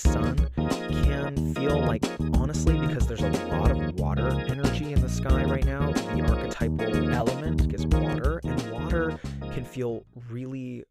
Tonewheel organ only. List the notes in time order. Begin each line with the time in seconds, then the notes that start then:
0.05 F3 A#3 D#4 G#4 C#5
0.39 G#4 C#5
0.58 F3 A#3 D#4 G#4 D#5
1.56 F3 A#3 D#4 G#4 D#5
2.03 F3 A#3 D#4 G#4 C#5
2.21 G#4 D#5
2.53 G#4 C#5
2.68 F3 A#3 D#4 G#4 A#4
3.01 G#4 A#4
3.18 F3 A#3 D#4 G#4 C#5
4.17 F3 A#3 D#4 G#4 A#4
4.31 G#5
4.63 F3 A#3 D#4 G#4 C#5 F5
4.82 G#4 A#4
4.98 D#5
5.15 G#4 D#5
5.28 F3 A#3 D#4 G#4 A#4
5.63 G#4 C#5
5.80 F3 A#3 D#4 G#4 C#5
6.79 F3 A#3 D#4 G#4 C#5
7.26 F3 A#3 D#4 G#4 D#5
7.47 G#4 A#4
7.79 G#4 C#5
7.93 F3 A#3 D#4 G#4 C#5
8.26 G#4 A#4
8.45 F3 A#3 D#4 G#4 A#4
9.41 F3 A#3 D#4 G#4 D#5
9.90 F3 A#3 D#4 G#4 D#5
10.06 G#4 D#5
10.40 G#4 C#5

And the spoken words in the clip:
Sun can feel like honestly because there's a lot of water energy in the sky right now the archetypal element is water and water can feel really